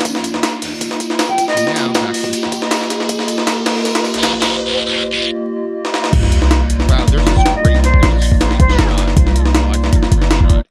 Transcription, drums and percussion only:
0.01 snare, closed hi-hat
0.05 kick, closed hi-hat, tambourine
0.15 snare
0.24 closed hi-hat, tambourine
0.34 snare
0.43 snare, closed hi-hat, tambourine
0.62 snare, closed hi-hat, open hi-hat
0.81 kick, closed hi-hat, tambourine
0.91 snare, closed hi-hat
1.00 closed hi-hat, tambourine
1.10 snare
1.19 snare, closed hi-hat, tambourine
1.29 kick
1.38 kick, closed hi-hat, tambourine
1.48 snare
1.57 kick, closed hi-hat, tambourine
1.67 snare
1.76 snare, closed hi-hat, tambourine
1.86 kick
1.94 snare, closed hi-hat, tambourine
2.14 open hi-hat, tambourine
2.24 kick, closed hi-hat
2.33 closed hi-hat, tambourine
2.43 snare
2.52 kick, closed hi-hat, tambourine
2.62 snare
2.71 snare, closed hi-hat, tambourine
2.81 snare
2.90 snare, closed hi-hat, tambourine
3.00 snare
3.09 kick, closed hi-hat, tambourine
3.19 snare
3.28 closed hi-hat, tambourine
3.38 snare
3.47 snare, closed hi-hat, tambourine
3.66 snare, closed hi-hat, open hi-hat
3.76 snare
3.85 snare, closed hi-hat, tambourine
3.95 snare, closed hi-hat
4.04 snare, tambourine
4.14 snare, closed hi-hat
4.23 snare, closed hi-hat, tambourine
4.33 kick
4.42 snare, closed hi-hat, tambourine
5.85 snare
5.94 snare
6.04 snare
6.13 kick, closed hi-hat, crash
6.23 snare
6.32 closed hi-hat
6.42 snare
6.51 snare, closed hi-hat
6.70 closed hi-hat
6.80 snare
6.89 kick, closed hi-hat
6.99 snare
7.08 closed hi-hat
7.18 snare
7.27 snare, closed hi-hat
7.37 kick
7.46 snare, closed hi-hat
7.65 closed hi-hat
7.75 snare
7.84 snare, closed hi-hat
7.94 kick
8.03 snare, closed hi-hat
8.22 open hi-hat
8.32 kick
8.41 snare, closed hi-hat
8.51 snare
8.60 kick, closed hi-hat
8.70 snare
8.79 snare, closed hi-hat
8.89 snare
8.98 snare, closed hi-hat
9.08 snare
9.17 kick, closed hi-hat
9.27 snare
9.36 closed hi-hat
9.46 snare
9.55 snare, closed hi-hat
9.74 closed hi-hat
9.84 snare
9.93 kick, closed hi-hat
10.03 snare
10.12 closed hi-hat
10.22 snare
10.31 snare, closed hi-hat
10.41 kick
10.50 kick, closed hi-hat

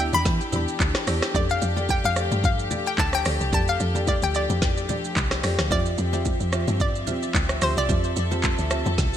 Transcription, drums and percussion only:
0.13 low bongo, shaker
0.25 kick, snare, low conga, shaker
0.41 shaker
0.53 high bongo, low bongo, low conga, shaker
0.68 shaker
0.80 kick, clap, high bongo, shaker
0.95 cross-stick, snare, shaker
1.07 cross-stick, open hi-hat, shaker
1.22 cross-stick, snare, shaker
1.34 kick, low conga, shaker
1.49 shaker
1.62 low bongo, shaker
1.77 low bongo, shaker
1.89 kick, high bongo, shaker
2.04 shaker
2.16 cross-stick, shaker
2.31 low bongo, shaker
2.44 kick, low conga, shaker
2.59 shaker
2.71 high bongo, low bongo, low conga, shaker
2.86 shaker
2.98 kick, clap, high bongo, shaker
3.13 cross-stick, shaker
3.25 cross-stick, open hi-hat, shaker
3.41 shaker
3.53 kick, low conga, shaker
3.68 shaker
3.80 low bongo, shaker
3.95 low bongo, shaker
4.07 kick, high bongo, shaker
4.22 shaker
4.34 shaker
4.50 low bongo, shaker
4.62 kick, snare, low conga, shaker
4.77 shaker
4.89 high bongo, low bongo, low conga, shaker
5.04 shaker
5.16 kick, clap, high bongo, shaker
5.31 cross-stick, snare, shaker
5.43 cross-stick, open hi-hat, shaker
5.59 cross-stick, snare, shaker
5.71 kick, low conga, shaker
5.86 shaker
5.98 low bongo, shaker
6.13 low bongo, shaker
6.25 kick, high bongo, shaker
6.40 shaker
6.52 cross-stick, shaker
6.68 low bongo, shaker
6.80 kick, low conga, shaker
6.95 shaker
7.07 high bongo, low bongo, low conga, shaker
7.23 shaker
7.34 kick, clap, high bongo, shaker
7.49 cross-stick, shaker
7.62 cross-stick, open hi-hat, shaker
7.77 shaker
7.89 kick, low conga, shaker
8.04 shaker
8.16 low bongo, shaker
8.31 high bongo, low bongo, shaker
8.43 kick, clap, high bongo, shaker
8.58 shaker
8.71 cross-stick, shaker
8.86 low bongo, shaker
8.98 kick, snare, low conga, shaker

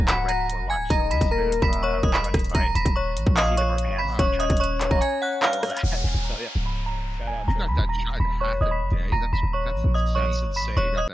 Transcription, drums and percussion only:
0.08 clap, closed hi-hat
0.29 closed hi-hat
0.50 closed hi-hat
0.90 kick, closed hi-hat
1.11 closed hi-hat
1.21 kick, closed hi-hat
1.52 closed hi-hat
1.62 kick
1.73 closed hi-hat
2.03 kick
2.14 clap
2.24 closed hi-hat
2.34 kick, cross-stick, closed hi-hat
2.39 closed hi-hat
2.44 closed hi-hat
2.50 closed hi-hat
2.55 kick, closed hi-hat
2.75 closed hi-hat
2.85 kick, closed hi-hat
3.17 closed hi-hat
3.27 kick
3.37 clap, closed hi-hat
3.57 closed hi-hat
3.78 closed hi-hat
4.19 kick, closed hi-hat
4.40 closed hi-hat
4.50 kick, closed hi-hat
4.57 closed hi-hat
4.64 closed hi-hat
4.81 clap, closed hi-hat
4.91 kick
5.02 closed hi-hat
5.42 clap
5.53 closed hi-hat
5.63 cross-stick, closed hi-hat, open hi-hat
5.70 closed hi-hat
5.77 closed hi-hat

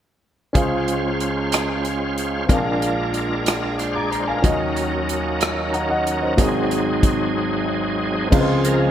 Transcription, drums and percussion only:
0.55 kick, closed hi-hat
0.88 closed hi-hat
1.20 closed hi-hat
1.52 cross-stick, closed hi-hat
1.85 closed hi-hat
2.18 closed hi-hat
2.49 kick, closed hi-hat
2.82 closed hi-hat
3.14 closed hi-hat
3.46 cross-stick, closed hi-hat
3.79 cross-stick, closed hi-hat
4.12 closed hi-hat
4.44 kick, closed hi-hat
4.76 closed hi-hat
5.09 closed hi-hat
5.41 cross-stick, closed hi-hat
5.74 closed hi-hat
6.07 closed hi-hat
6.38 kick, closed hi-hat
6.71 closed hi-hat
7.03 kick, closed hi-hat
8.32 kick, crash
8.65 closed hi-hat

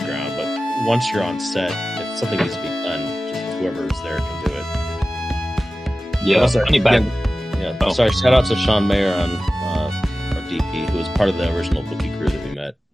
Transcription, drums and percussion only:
3.90 kick, floor tom
4.18 floor tom
4.46 kick, snare, floor tom
4.75 floor tom
5.02 kick, floor tom
5.30 floor tom
5.58 kick, snare, floor tom
5.86 floor tom
6.14 kick, floor tom
6.41 floor tom
6.69 kick, snare, floor tom
6.97 floor tom
7.25 kick, floor tom
7.53 floor tom
7.81 kick, snare, floor tom
8.08 floor tom
8.36 kick, floor tom
8.65 floor tom
8.92 kick, snare, floor tom
9.21 floor tom
9.48 kick, floor tom
9.75 floor tom
10.04 kick, snare, floor tom
10.32 floor tom
10.59 kick, floor tom
10.88 floor tom
11.16 kick, snare, floor tom
11.44 floor tom
11.72 kick, floor tom
12.00 floor tom
12.27 kick, snare, floor tom

